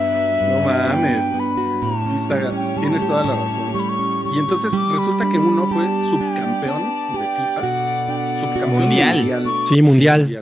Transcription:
Already playing: nylon-string guitar G2 B3 D4 F#4, string section F#3 G3 B4, flute E5
0.41 nylon-string guitar G2
0.64 nylon-string guitar D4
0.87 nylon-string guitar B3
0.92 flute G5
1.10 nylon-string guitar D4
1.34 nylon-string guitar B3
1.40 flute B5
1.57 nylon-string guitar F#4
1.82 nylon-string guitar A2, string section A3 G4 C#5, flute A5
2.06 nylon-string guitar C#4
2.31 nylon-string guitar G3
2.53 nylon-string guitar C#4
2.57 flute G5
2.77 nylon-string guitar G3, flute A5
2.84 flute B5
2.89 flute A5
3.02 nylon-string guitar G4
3.24 nylon-string guitar A2
3.51 nylon-string guitar C#4
3.74 nylon-string guitar G3, flute C#6
3.80 flute B5
3.89 flute C#6
3.99 nylon-string guitar C#4
4.25 nylon-string guitar G3, flute C#6
4.48 nylon-string guitar G4
4.73 nylon-string guitar G3 G4, string section B3 G4 D5
4.77 flute D6
4.99 flute B5
5.23 nylon-string guitar D4
5.71 nylon-string guitar G4, flute A5
6.21 nylon-string guitar D4, flute G5
6.66 nylon-string guitar B3, flute A5
7.14 nylon-string guitar G4, flute G5
7.58 string section B3 A4, flute F#5
7.62 nylon-string guitar B2 F#4
8.08 nylon-string guitar D4, flute G5
8.17 flute F#5
8.56 nylon-string guitar F#4
8.64 flute E5
8.69 flute F#5
9.01 nylon-string guitar D4
9.45 nylon-string guitar A3, flute C#6

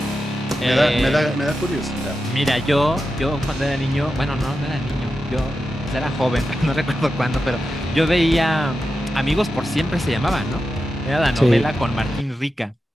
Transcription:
Already playing: fingered electric bass C#1, distorted electric guitar C#2 G#2 C#3
0.00 open hi-hat
0.49 fingered electric bass E1, snare, open hi-hat
0.96 distorted electric guitar C#2 G#2 C#3, kick, open hi-hat
1.48 fingered electric bass C#1, open hi-hat
1.96 open hi-hat
2.23 snare
2.44 fingered electric bass F#1, snare, open hi-hat
2.97 snare
3.18 floor tom
3.42 fingered electric bass C#1, distorted electric guitar C#2 G#2 C#3, kick, floor tom, crash
3.92 fingered electric bass G#1, mid tom
4.16 floor tom
4.41 fingered electric bass F#1, kick, snare
4.87 distorted electric guitar G#2 C#3, floor tom
4.92 distorted electric guitar C#2
5.38 fingered electric bass E1, kick
5.87 fingered electric bass G#1, distorted electric guitar C#2 G#2 C#3, floor tom
6.35 fingered electric bass B1, distorted electric guitar C#2 G#2 C#3, kick, snare
6.61 floor tom
6.86 fingered electric bass A1
7.32 fingered electric bass E1, distorted electric guitar C#2 G#2 C#3, kick, floor tom
7.83 mid tom
8.07 floor tom
8.31 fingered electric bass G#1, kick, snare
8.79 distorted electric guitar C#2 G#2 C#3, floor tom
9.30 fingered electric bass A1, kick
9.78 distorted electric guitar C#2 G#2 C#3, floor tom, mid tom
10.03 mid tom
10.26 distorted electric guitar C#2 G#2 C#3, fingered electric bass C#2, kick, snare
10.52 floor tom
10.76 mid tom
11.25 fingered electric bass C#1, distorted electric guitar C#2 G#2, kick, floor tom
11.30 distorted electric guitar C#3
11.75 fingered electric bass G#1, mid tom
12.00 floor tom

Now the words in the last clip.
Me, da, me, da, Eh, me da curiosidad. Mira, yo, yo cuando era niño, bueno, no, no era niño, yo pues era joven, pero no recuerdo cuándo, pero yo veía Amigos por Siempre se llamaba, ¿no? Era la Sí. novela con Martín Rica.